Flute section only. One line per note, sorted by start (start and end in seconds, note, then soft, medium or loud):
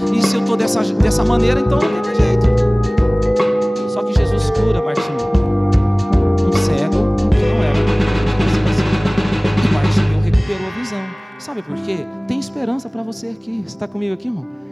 0.00 0.73 A#4 medium
0.00 0.70 F5 medium
0.00 0.76 G5 medium
0.00 0.74 D6 medium
1.01 4.13 G#4 medium
1.01 4.13 F#5 medium
1.01 4.13 G#5 medium
1.01 4.13 D#6 medium
4.16 7.29 A#4 medium
4.16 7.29 F5 medium
4.16 7.29 G5 medium
4.16 7.29 D6 medium
7.32 10.41 D#4 medium
7.32 10.41 G#4 medium
7.32 10.41 B4 medium
7.32 10.41 F#5 medium